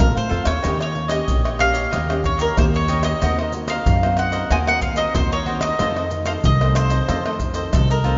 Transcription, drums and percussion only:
0.00 pandeiro medium
0.00 tamborim medium
0.00 maracas medium
0.00 surdo loud
0.17 pandeiro soft
0.17 maracas soft
0.31 pandeiro medium
0.45 pandeiro medium
0.45 tamborim medium
0.45 maracas medium
0.64 pandeiro medium
0.64 tamborim medium
0.64 maracas medium
0.64 surdo medium
0.81 pandeiro soft
0.81 tamborim medium
0.81 maracas soft
0.95 pandeiro medium
1.09 pandeiro medium
1.09 tamborim medium
1.09 maracas medium
1.28 pandeiro medium
1.28 maracas medium
1.28 surdo loud
1.45 pandeiro soft
1.45 tamborim medium
1.45 maracas soft
1.59 pandeiro medium
1.59 tamborim medium
1.74 pandeiro medium
1.74 maracas medium
1.93 pandeiro medium
1.93 tamborim medium
1.93 maracas medium
1.93 surdo medium
2.10 pandeiro soft
2.10 tamborim medium
2.10 maracas soft
2.24 pandeiro medium
2.24 surdo medium
2.39 pandeiro medium
2.39 maracas medium
2.57 pandeiro medium
2.57 tamborim medium
2.57 maracas medium
2.57 surdo loud
2.74 pandeiro soft
2.74 maracas soft
2.88 pandeiro medium
2.88 maracas medium
3.03 pandeiro medium
3.03 tamborim medium
3.03 maracas loud
3.22 pandeiro medium
3.22 tamborim medium
3.22 maracas medium
3.22 surdo medium
3.39 pandeiro soft
3.39 tamborim medium
3.39 maracas soft
3.52 pandeiro medium
3.52 maracas medium
3.68 pandeiro medium
3.68 tamborim medium
3.68 maracas medium
3.86 pandeiro medium
3.86 maracas medium
3.86 surdo medium
4.03 pandeiro soft
4.03 tamborim medium
4.03 maracas soft
4.17 pandeiro medium
4.17 tamborim medium
4.32 pandeiro medium
4.32 maracas medium
4.51 pandeiro medium
4.51 tamborim medium
4.51 maracas medium
4.51 surdo medium
4.67 pandeiro soft
4.67 tamborim medium
4.67 maracas soft
4.81 pandeiro medium
4.81 maracas medium
4.81 surdo medium
4.96 pandeiro medium
4.96 maracas medium
5.15 pandeiro medium
5.15 tamborim medium
5.15 maracas medium
5.15 surdo loud
5.32 pandeiro soft
5.32 maracas soft
5.46 pandeiro medium
5.61 pandeiro medium
5.61 tamborim medium
5.61 maracas medium
5.79 pandeiro medium
5.79 tamborim medium
5.79 maracas medium
5.79 surdo medium
5.96 pandeiro soft
5.96 tamborim medium
5.96 maracas soft
6.11 pandeiro medium
6.11 maracas medium
6.26 pandeiro medium
6.26 tamborim medium
6.26 maracas medium
6.44 pandeiro medium
6.44 maracas medium
6.44 surdo loud
6.61 pandeiro soft
6.61 tamborim medium
6.61 maracas soft
6.75 pandeiro medium
6.75 tamborim medium
6.75 maracas medium
6.90 pandeiro medium
6.90 maracas medium
7.08 pandeiro medium
7.08 tamborim medium
7.08 maracas medium
7.08 surdo medium
7.26 pandeiro soft
7.26 tamborim medium
7.26 maracas soft
7.40 pandeiro medium
7.40 maracas medium
7.40 surdo medium
7.54 pandeiro medium
7.54 maracas medium
7.73 pandeiro medium
7.73 tamborim medium
7.73 maracas medium
7.73 surdo loud
7.90 pandeiro soft
7.90 maracas soft
8.04 pandeiro medium

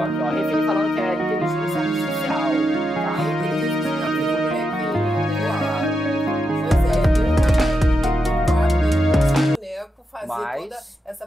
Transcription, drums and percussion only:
6.71 kick loud
6.71 closed hi-hat medium
6.93 closed hi-hat medium
7.04 kick loud
7.15 closed hi-hat medium
7.37 kick medium
7.37 closed hi-hat soft
7.43 closed hi-hat medium
7.48 kick loud
7.48 closed hi-hat medium
7.54 closed hi-hat medium
7.59 snare loud
7.59 clap medium
7.59 closed hi-hat medium
7.82 kick loud
7.82 closed hi-hat medium
8.04 closed hi-hat medium
8.25 closed hi-hat medium
8.48 closed hi-hat medium
8.70 closed hi-hat medium
8.92 closed hi-hat medium
9.14 kick medium
9.14 closed hi-hat soft
9.21 closed hi-hat medium
9.29 closed hi-hat medium
9.36 snare loud
9.36 clap medium
9.36 closed hi-hat medium

